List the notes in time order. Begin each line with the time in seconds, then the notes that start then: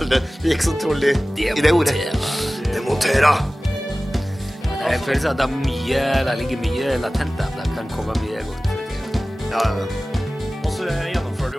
Already playing: E1 E3 G3 B3 G4 F#5, downlifter
0.02 closed hi-hat, tambourine
0.14 E2, kick, snare, closed hi-hat, tambourine
0.27 closed hi-hat, tambourine
0.39 E1, open hi-hat, tambourine
0.52 closed hi-hat, tambourine
0.64 G2 D3 G3 A3 G4 A4, kick, closed hi-hat, tambourine
0.76 closed hi-hat, tambourine
0.90 G1, open hi-hat, tambourine
1.02 snare, closed hi-hat, tambourine
1.14 G2, kick, snare, closed hi-hat, tambourine
1.27 closed hi-hat, tambourine
1.39 G1 A4, open hi-hat, tambourine
1.52 closed hi-hat, tambourine
1.64 G2 B4, kick, closed hi-hat, tambourine
1.77 closed hi-hat, tambourine
1.89 G1, open hi-hat, tambourine
2.02 closed hi-hat, tambourine
2.14 G2 A4, kick, snare, closed hi-hat, tambourine
2.26 closed hi-hat, high tom, tambourine
2.39 G1, open hi-hat, tambourine
2.51 closed hi-hat, tambourine
2.64 G2 A4, kick, closed hi-hat, tambourine
2.76 snare, closed hi-hat, tambourine
2.89 G1, open hi-hat, tambourine
3.02 closed hi-hat, tambourine
3.14 G2, kick, snare, closed hi-hat, tambourine
3.27 closed hi-hat, tambourine
3.39 G1, kick, open hi-hat, high tom, tambourine
3.52 closed hi-hat, tambourine
3.64 G2 D5, kick, closed hi-hat, tambourine
3.77 closed hi-hat, tambourine
3.89 G1, open hi-hat, tambourine
4.02 closed hi-hat, tambourine
4.14 G2, kick, snare, closed hi-hat, tambourine
4.27 closed hi-hat, tambourine
4.39 G1, open hi-hat, tambourine
4.52 closed hi-hat, tambourine
4.64 E2 E3 B3 G4 F#5, kick, closed hi-hat, tambourine
4.76 F#3, closed hi-hat, tambourine
4.89 E1 G3, open hi-hat, tambourine
5.02 F#3, snare, closed hi-hat, tambourine
5.14 E2 E3, kick, snare, closed hi-hat, tambourine
5.27 F#3, closed hi-hat, tambourine
5.39 E1 G3 A4, open hi-hat, tambourine
5.52 B3, closed hi-hat, tambourine
5.64 E2 E3 B4, kick, closed hi-hat, tambourine
5.77 F#3, closed hi-hat, tambourine
5.89 E1 G3, open hi-hat, tambourine
6.02 F#3 D5, closed hi-hat, tambourine
6.14 E2 E3, kick, snare, closed hi-hat, tambourine
6.27 F#3, closed hi-hat, high tom, tambourine
6.39 E1 G3 C5, open hi-hat, tambourine
6.52 B3, closed hi-hat, tambourine
6.64 E2 E3 B4, kick, closed hi-hat, tambourine
6.77 F#3, snare, closed hi-hat, tambourine
6.89 E1 G3 A4, open hi-hat, tambourine
7.02 F#3, closed hi-hat, tambourine
7.15 E2 E3 G4, kick, snare, closed hi-hat, tambourine
7.27 F#3, closed hi-hat, tambourine
7.39 E1 G3, kick, open hi-hat, high tom, tambourine
7.52 B3, closed hi-hat, tambourine
7.64 E2 E3, kick, closed hi-hat, tambourine
7.77 F#3, closed hi-hat, tambourine
7.89 E1 G3, open hi-hat, tambourine
8.02 F#3, closed hi-hat, tambourine
8.14 E2 E3, kick, snare, closed hi-hat, tambourine
8.26 F#3, closed hi-hat, tambourine
8.40 E1 G3, open hi-hat, tambourine
8.52 B3, closed hi-hat, tambourine
8.64 G2 D3 G3 A3 G4 A4, kick, closed hi-hat, tambourine
8.77 A3, closed hi-hat, tambourine
8.89 G1 D4, open hi-hat, tambourine
9.01 A3, snare, closed hi-hat, tambourine
9.14 G2 G3, kick, snare, closed hi-hat, tambourine
9.26 A3, closed hi-hat, tambourine
9.39 G1 D4 A4, open hi-hat, tambourine
9.52 G4, closed hi-hat, tambourine
9.64 G2 G3 B4, kick, closed hi-hat, tambourine
9.77 A3, closed hi-hat, tambourine
9.89 G1 D4, open hi-hat, tambourine
10.02 A3, closed hi-hat, tambourine
10.14 G2 G3 A4, kick, snare, closed hi-hat, tambourine
10.26 A3, closed hi-hat, high tom, tambourine
10.39 G1 D4, open hi-hat, tambourine
10.52 G4, closed hi-hat, tambourine
10.64 G2 G3 A4, kick, closed hi-hat, tambourine
10.77 A3, snare, closed hi-hat, tambourine
10.89 G1 D4, open hi-hat, high tom, tambourine
11.02 A3, closed hi-hat, tambourine
11.14 G2 G3, kick, snare, closed hi-hat, tambourine
11.27 A3, closed hi-hat, tambourine
11.39 G1 D4, kick, open hi-hat, high tom, tambourine